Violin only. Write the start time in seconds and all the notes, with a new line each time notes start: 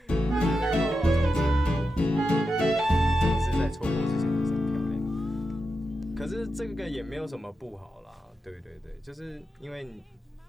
0.31 G#4
0.44 A4
0.62 F#5
0.73 E5
0.92 C#5
1.04 C#5
1.25 B4
1.35 B4
2.16 G#4
2.50 F#5
2.60 E5
2.79 A5